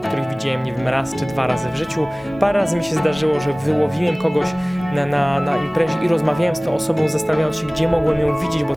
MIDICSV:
0, 0, Header, 1, 4, 480
1, 0, Start_track
1, 0, Key_signature, 3, "major"
1, 0, Tempo, 729040
1, 26, Time_signature, 4, 2, 24, 8
1, 5758, End_track
2, 0, Start_track
2, 0, Title_t, "Upright piano"
2, 0, Program_c, 0, 0
2, 0, Control_c, 0, 64, 127
2, 24, Note_on_c, 0, 64, 71
2, 29, Note_on_c, 0, 69, 69
2, 34, Control_c, 0, 64, 0
2, 34, Note_on_c, 0, 73, 68
2, 37, Note_on_c, 0, 81, 74
2, 149, Control_c, 0, 64, 127
2, 671, Note_off_c, 0, 64, 0
2, 674, Note_off_c, 0, 69, 0
2, 676, Note_off_c, 0, 73, 0
2, 678, Note_off_c, 0, 81, 0
2, 986, Note_on_c, 0, 64, 74
2, 989, Note_on_c, 0, 69, 71
2, 993, Note_on_c, 0, 73, 73
2, 997, Note_on_c, 0, 81, 89
2, 1632, Note_off_c, 0, 64, 0
2, 1634, Note_off_c, 0, 69, 0
2, 1636, Note_off_c, 0, 73, 0
2, 1638, Note_off_c, 0, 81, 0
2, 1950, Note_on_c, 0, 66, 76
2, 1954, Note_on_c, 0, 69, 68
2, 1957, Control_c, 0, 64, 0
2, 1958, Note_on_c, 0, 73, 68
2, 1961, Note_on_c, 0, 81, 79
2, 2085, Control_c, 0, 64, 127
2, 2595, Note_off_c, 0, 66, 0
2, 2597, Note_off_c, 0, 69, 0
2, 2599, Note_off_c, 0, 73, 0
2, 2600, Note_off_c, 0, 81, 0
2, 2901, Note_on_c, 0, 66, 79
2, 2907, Note_on_c, 0, 69, 72
2, 2911, Note_on_c, 0, 73, 71
2, 2916, Note_on_c, 0, 81, 80
2, 3392, Note_off_c, 0, 81, 0
2, 3537, Note_on_c, 0, 88, 69
2, 3550, Note_off_c, 0, 66, 0
2, 3553, Note_off_c, 0, 69, 0
2, 3555, Note_off_c, 0, 73, 0
2, 3626, Note_off_c, 0, 88, 0
2, 3631, Note_on_c, 0, 85, 67
2, 3766, Note_off_c, 0, 85, 0
2, 3773, Note_on_c, 0, 81, 58
2, 3861, Note_on_c, 0, 64, 72
2, 3863, Note_off_c, 0, 81, 0
2, 3865, Note_on_c, 0, 69, 65
2, 3871, Note_on_c, 0, 73, 70
2, 3873, Note_on_c, 0, 81, 74
2, 3875, Control_c, 0, 64, 0
2, 3980, Control_c, 0, 64, 127
2, 4510, Note_off_c, 0, 64, 0
2, 4512, Note_off_c, 0, 69, 0
2, 4515, Note_off_c, 0, 73, 0
2, 4516, Note_off_c, 0, 81, 0
2, 4822, Note_on_c, 0, 64, 79
2, 4828, Note_on_c, 0, 69, 67
2, 4833, Note_on_c, 0, 73, 64
2, 4836, Note_on_c, 0, 81, 85
2, 5311, Note_on_c, 0, 88, 53
2, 5312, Note_off_c, 0, 81, 0
2, 5446, Note_off_c, 0, 88, 0
2, 5453, Note_on_c, 0, 85, 72
2, 5470, Note_off_c, 0, 64, 0
2, 5473, Note_off_c, 0, 69, 0
2, 5475, Note_off_c, 0, 73, 0
2, 5543, Note_off_c, 0, 85, 0
2, 5554, Note_on_c, 0, 83, 62
2, 5685, Note_on_c, 0, 81, 50
2, 5688, Note_off_c, 0, 83, 0
2, 5758, Note_off_c, 0, 81, 0
2, 5758, End_track
3, 0, Start_track
3, 0, Title_t, "Nylon-string guitar"
3, 0, Program_c, 1, 24
3, 0, Note_on_c, 1, 54, 60
3, 0, Note_on_c, 1, 57, 55
3, 0, Note_on_c, 1, 66, 55
3, 0, Note_on_c, 1, 69, 58
3, 20, Note_on_c, 1, 45, 75
3, 83, Note_off_c, 1, 66, 0
3, 84, Note_off_c, 1, 54, 0
3, 266, Note_on_c, 1, 64, 50
3, 503, Note_off_c, 1, 57, 0
3, 506, Note_on_c, 1, 61, 57
3, 737, Note_off_c, 1, 69, 0
3, 739, Note_on_c, 1, 69, 62
3, 984, Note_on_c, 1, 57, 64
3, 1219, Note_off_c, 1, 64, 0
3, 1226, Note_on_c, 1, 64, 55
3, 1471, Note_off_c, 1, 61, 0
3, 1474, Note_on_c, 1, 61, 50
3, 1701, Note_off_c, 1, 64, 0
3, 1709, Note_on_c, 1, 64, 50
3, 1945, Note_off_c, 1, 45, 0
3, 1952, Note_on_c, 1, 42, 80
3, 2006, Note_off_c, 1, 64, 0
3, 2195, Note_on_c, 1, 66, 50
3, 2426, Note_off_c, 1, 61, 0
3, 2429, Note_off_c, 1, 57, 0
3, 2429, Note_on_c, 1, 57, 62
3, 2675, Note_off_c, 1, 69, 0
3, 2677, Note_on_c, 1, 69, 65
3, 2909, Note_on_c, 1, 54, 64
3, 3144, Note_off_c, 1, 66, 0
3, 3152, Note_on_c, 1, 66, 57
3, 3390, Note_off_c, 1, 57, 0
3, 3393, Note_on_c, 1, 57, 55
3, 3624, Note_off_c, 1, 66, 0
3, 3632, Note_on_c, 1, 66, 59
3, 3865, Note_off_c, 1, 42, 0
3, 3868, Note_on_c, 1, 45, 73
3, 3926, Note_off_c, 1, 54, 0
3, 3927, Note_off_c, 1, 66, 0
3, 4115, Note_on_c, 1, 64, 52
3, 4352, Note_off_c, 1, 57, 0
3, 4355, Note_on_c, 1, 61, 53
3, 4585, Note_off_c, 1, 69, 0
3, 4587, Note_on_c, 1, 69, 66
3, 4824, Note_on_c, 1, 57, 65
3, 5053, Note_off_c, 1, 64, 0
3, 5061, Note_on_c, 1, 64, 54
3, 5305, Note_off_c, 1, 61, 0
3, 5307, Note_on_c, 1, 61, 50
3, 5534, Note_off_c, 1, 64, 0
3, 5542, Note_on_c, 1, 64, 55
3, 5758, Note_off_c, 1, 45, 0
3, 5758, Note_off_c, 1, 57, 0
3, 5758, Note_off_c, 1, 61, 0
3, 5758, Note_off_c, 1, 64, 0
3, 5758, Note_off_c, 1, 69, 0
3, 5758, End_track
4, 0, Start_track
4, 0, Title_t, "Fingered electric bass"
4, 0, Program_c, 2, 33
4, 31, Note_on_c, 2, 33, 97
4, 344, Note_off_c, 2, 33, 0
4, 420, Note_on_c, 2, 37, 83
4, 692, Note_off_c, 2, 37, 0
4, 755, Note_on_c, 2, 33, 80
4, 949, Note_off_c, 2, 33, 0
4, 992, Note_on_c, 2, 40, 90
4, 1187, Note_off_c, 2, 40, 0
4, 1233, Note_on_c, 2, 37, 73
4, 1624, Note_off_c, 2, 37, 0
4, 1714, Note_on_c, 2, 28, 69
4, 1909, Note_off_c, 2, 28, 0
4, 1954, Note_on_c, 2, 30, 99
4, 2266, Note_off_c, 2, 30, 0
4, 2341, Note_on_c, 2, 32, 84
4, 2613, Note_off_c, 2, 32, 0
4, 2674, Note_on_c, 2, 30, 87
4, 2868, Note_off_c, 2, 30, 0
4, 2914, Note_on_c, 2, 37, 84
4, 3108, Note_off_c, 2, 37, 0
4, 3152, Note_on_c, 2, 33, 79
4, 3347, Note_off_c, 2, 33, 0
4, 3395, Note_on_c, 2, 37, 88
4, 3589, Note_off_c, 2, 37, 0
4, 3632, Note_on_c, 2, 30, 74
4, 3827, Note_off_c, 2, 30, 0
4, 3869, Note_on_c, 2, 33, 106
4, 4184, Note_off_c, 2, 33, 0
4, 4260, Note_on_c, 2, 37, 86
4, 4532, Note_off_c, 2, 37, 0
4, 4589, Note_on_c, 2, 33, 87
4, 4785, Note_off_c, 2, 33, 0
4, 4830, Note_on_c, 2, 40, 93
4, 5026, Note_off_c, 2, 40, 0
4, 5071, Note_on_c, 2, 37, 76
4, 5463, Note_off_c, 2, 37, 0
4, 5551, Note_on_c, 2, 28, 69
4, 5746, Note_off_c, 2, 28, 0
4, 5758, End_track
0, 0, End_of_file